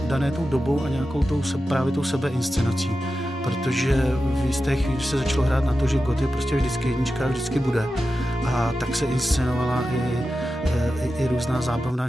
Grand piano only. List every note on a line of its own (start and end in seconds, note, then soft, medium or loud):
0.00 0.31 D#3 medium
0.00 0.09 A#3 medium
0.09 0.53 A#3 medium
0.31 0.74 D#3 medium
0.54 0.99 A#3 medium
0.76 1.20 D#3 medium
1.00 1.22 A#3 medium
1.22 1.65 F#3 medium
1.44 1.87 C#4 medium
1.67 2.10 F#3 medium
1.88 2.34 C#4 medium
2.11 2.56 F#3 medium
2.35 2.78 C#4 medium
2.57 3.00 F#3 medium
2.79 3.22 C#4 medium
3.02 3.45 F#3 medium
3.24 3.67 C#4 medium
3.47 3.90 F#3 medium
3.68 3.90 C#4 medium
3.93 4.35 C#3 medium
4.15 4.57 G#3 medium
4.36 4.80 C#3 medium
4.58 5.02 G#3 medium
4.81 5.24 C#3 medium
5.04 5.46 G#3 medium
5.25 5.70 C#3 medium
5.47 5.92 G#3 medium
5.72 6.15 C#3 medium
5.94 6.37 G#3 soft
6.16 6.60 C#3 medium
6.38 6.60 G#3 medium
6.60 6.82 A#3 medium
6.84 7.04 A#3 medium
7.05 7.26 A#3 medium
7.28 7.49 A#3 medium
7.51 7.72 A#3 medium
7.74 8.18 A#3 medium
7.98 9.27 F4 medium
8.19 8.40 A#3 medium
8.42 8.64 A#3 medium
8.66 8.87 A#3 medium
8.88 9.08 A#3 medium
9.09 9.31 A#3 medium
9.31 9.74 D#3 medium
9.54 9.95 A#3 medium
9.75 10.18 D#3 medium
9.97 10.40 A#3 medium
10.20 10.62 D#3 medium
10.41 10.85 A#3 medium
10.63 11.06 D#3 medium
10.86 11.30 A#3 medium
11.07 11.51 D#3 medium
11.31 11.74 A#3 medium
11.53 11.92 D#3 medium
11.76 11.92 A#3 medium